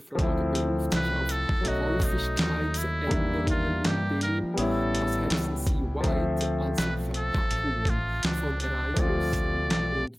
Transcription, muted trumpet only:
0.96 B4
1.31 A4
1.68 F#4
2.04 D#4
2.40 D#4
2.78 E4
3.50 F4
3.87 G4
4.23 A#4
4.59 A4
6.78 B4
7.16 A4
7.90 F4
8.25 D4
8.62 D4
9.00 D5

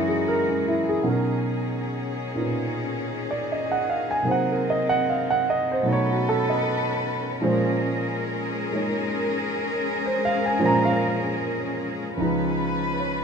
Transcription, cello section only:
Already playing: E3 G#3 D#4 F#4 G#4
1.01 D#3 C#4
4.24 C4
5.84 C#4 A4 B4
7.41 G#3 G#4 A#4
12.18 F3 B4

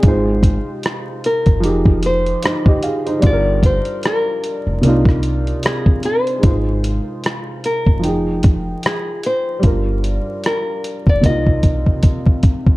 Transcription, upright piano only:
0.01 G#3 D#4
0.06 F4 C5
1.60 F3 D#4
1.65 G4 G#4
2.44 D#4 C5
2.67 G4 D#5
2.84 G#4 F5
3.06 D#4 C5
3.19 G3 D4
3.24 F4 G#4
3.33 A#4
4.81 C3 A#3 D4
4.86 D#4 F4
6.38 G#3 D#4
6.43 F4 C5
7.99 F3 D#4
8.04 G#4 G5
9.59 G3 D4
9.64 F4 A#4
11.21 C3 A#3 C4
11.26 D#4 F4

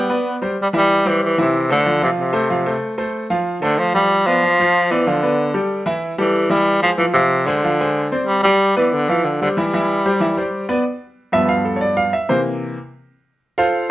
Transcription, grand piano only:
0.10 B3 B4 D5
0.42 G3 G4 C5
0.73 E3 E4 E5
1.05 G3 G4 C5
1.38 E3 E4 E5
1.70 A3 A4 C5
1.86 F3 F4 F5
2.02 F3 F4 F5
2.33 A3 A4 C5
2.50 F3 F4 F5
2.66 A3 A4 C5
2.98 A3 A4 C5
3.30 F3 F4 F5
3.62 A3 A4 C5
3.95 F3 F4 F5
4.27 B3 B4 D5
4.43 F3 F4 F5
4.59 F3 F4 F5
4.91 B3 B4 D5
5.07 F3 F4 F5
5.23 B3 B4 D5
5.54 G3 G4 A4
5.86 E3 E4 E5
6.18 G3 G4 A4
6.50 E3 E4 E5
6.83 G#3 G#4 C5
6.98 F3 F4 F5
7.15 F3 F4 F5
7.47 G#3 G#4 C5
7.64 F3 F4 F5
7.80 G#3 G#4 C5
8.12 C4 C5 D5
8.45 G3 G4 G5
8.76 B3 B4 D5
9.09 F3 F4 F5
9.41 G3 G4 C5
9.57 E3 E4 E5
9.73 E3 E4 E5
10.06 G3 G4 C5
10.20 E3 E4 E5
10.37 G3 G4 C5
10.69 B3 B4 D5
11.32 G2 F3 B3 E5
11.49 F5
11.65 A4
11.76 C#5
11.81 D5
11.97 F5
12.13 E5
12.29 C3 E3 A#3 C5
13.58 F4 A4 C5 F5

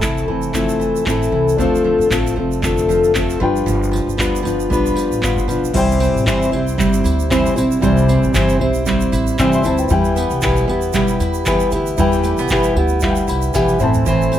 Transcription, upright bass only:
0.01 C2
0.28 F1
1.06 A1
1.32 C2
1.58 D2
1.98 F2
2.10 A1
2.37 F1
3.41 G1
3.67 G1
4.07 G1
4.19 D2
4.44 G1
4.71 B1
4.97 muted upright bass stroke
5.11 A1
5.36 G1
5.48 B1
5.75 C2
6.14 A1
6.27 G1
6.53 C2
6.79 G1
7.04 D2
7.56 B1
7.83 C2
8.23 A1
8.35 G1
8.60 B1
9.12 A1
9.39 G1
9.65 D2
9.91 E2
10.31 C2
10.43 B1
10.68 E2
10.94 B1
11.20 E2
11.72 D2
11.98 E2
12.38 C2
12.51 B1
12.76 D2
13.28 C2
13.54 B1
13.81 A1

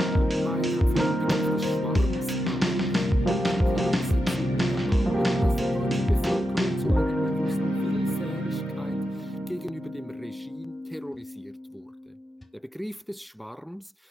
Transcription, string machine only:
Already playing: G3 C4 D#4 A#4
1.95 C3 D4 F4 A#4
4.59 G4
6.90 G3 C4 D#4 A#4

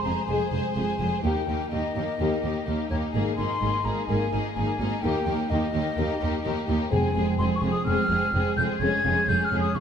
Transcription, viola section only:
0.05 G#3
0.29 G#3
0.52 G#3
0.75 G#3
1.00 G#3
1.23 A#3
1.48 A#3
1.72 A#3
1.96 A#3
2.20 A#3
2.43 A#3
2.66 A#3
2.91 A#3
3.15 A#3
3.38 A#3
3.63 A#3
3.85 A#3
4.09 A#3
4.32 A#3
4.56 A#3
4.80 A#3
5.03 A#3
5.27 A#3
5.51 A#3
5.73 A#3
5.98 A#3
6.22 A#3
6.46 A#3
6.68 A#3
6.92 G#3
7.16 G#3
7.39 G#3
7.62 G#3
7.86 G#3
8.09 G#3
8.34 G#3
8.58 G#3
8.82 G#3
9.05 G#3
9.28 G#3
9.52 G#3
9.75 G#3

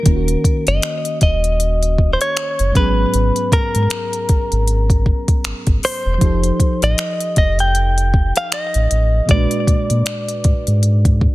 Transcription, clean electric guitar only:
Already playing: A#4
0.68 D#5
1.23 D#5
2.13 C5
2.22 C#5
2.77 B4
3.53 A#4
5.85 C5
6.84 D#5
7.38 D#5
7.60 G5
8.37 F5
8.53 D#5
9.31 D5

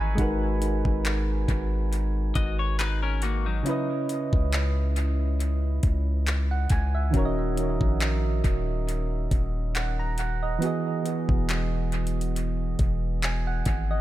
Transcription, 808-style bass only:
Already playing: G#1
0.18 G#1
0.85 G#1
1.49 G#1
2.36 G#1
4.33 C#2
5.83 C#2
6.70 C#2
7.14 D#1
7.81 A#1
8.44 D#1
9.31 D#1
11.29 E1
12.79 E1
13.66 G#1

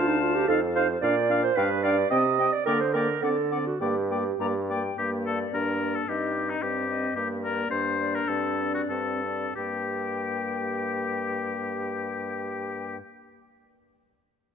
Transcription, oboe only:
Already playing: F5
0.49 F5
0.76 F5
1.04 F5
1.31 F5
1.57 F5
1.84 F5
2.11 D#5
2.39 D#5
2.67 D5
2.96 D5
3.24 D5
3.52 D5
3.81 D5
4.11 D5
4.41 D5
4.70 D5
4.98 G4
5.26 A4
5.54 A#4
5.95 A4
6.08 G4
6.50 D#4
6.62 G4
7.16 G4
7.43 A#4
7.71 C5
8.15 A#4
8.28 A4
8.74 F#4
8.90 A4
9.55 G4

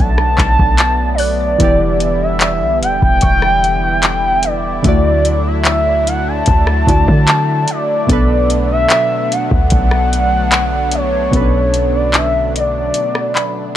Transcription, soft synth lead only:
0.00 A5
1.14 C#5
1.21 D5
2.23 E5
2.83 G5
3.03 G5
4.45 D5
5.47 E5
6.08 F#5
6.28 A5
7.70 D5
8.71 E5
9.32 F#5
9.53 F#5
10.95 C#5
11.96 D5
12.16 E5
12.57 D5

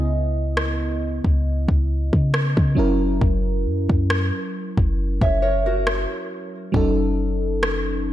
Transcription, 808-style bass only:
Already playing: C#2
1.25 C#2
1.68 C#2
2.13 C#3
2.57 C#3
2.78 F#1
3.21 F#1
3.66 F#2
3.90 F#2
4.77 F#1
5.21 F#1
6.74 F#1

